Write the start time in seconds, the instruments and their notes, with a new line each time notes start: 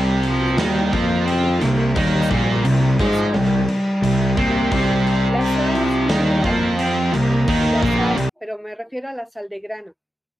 Already playing: picked electric bass C2, distorted electric guitar C3 C4, cello G3
0.23 cello F3, crash
0.57 picked electric bass D#2, distorted electric guitar D#3 D#4, cello G3, snare, crash
0.92 picked electric bass F2, distorted electric guitar F3 F4, cello A#3, kick, crash
1.26 cello C4, crash
1.60 picked electric bass C2, distorted electric guitar C3, cello A#3, snare, crash
1.94 picked electric bass D#2, distorted electric guitar D#3 D#4, cello G3, kick, crash
2.30 picked electric bass A#1, distorted electric guitar A#2 A#3, kick, crash
2.64 picked electric bass C2, distorted electric guitar C3, cello G3, crash
2.99 picked electric bass G#2, cello F3, distorted electric guitar G#3 G#4, kick, crash
3.32 picked electric bass C2, distorted electric guitar C3, cello G3, snare, crash
3.67 cello G3, crash
4.02 picked electric bass C2, distorted electric guitar C3, crash
4.36 picked electric bass C2, distorted electric guitar C3 C4, cello A#3, kick, crash
4.70 picked electric bass C2, distorted electric guitar C3 C4, cello G3, kick, crash
5.07 crash
5.39 cello G3, crash
5.74 cello F3, crash
6.09 picked electric bass D#2, distorted electric guitar D#3 D#4, cello G3, snare, crash
6.43 picked electric bass F2, distorted electric guitar F3 F4, cello A#3, kick, crash
6.78 cello C4, crash
7.13 picked electric bass C2, distorted electric guitar C3, cello A#3, crash
7.48 picked electric bass D#2, distorted electric guitar D#3 D#4, kick, crash
7.82 picked electric bass A#1, distorted electric guitar A#2 A#3, kick, crash
8.16 picked electric bass C2, distorted electric guitar C3, cello G3, crash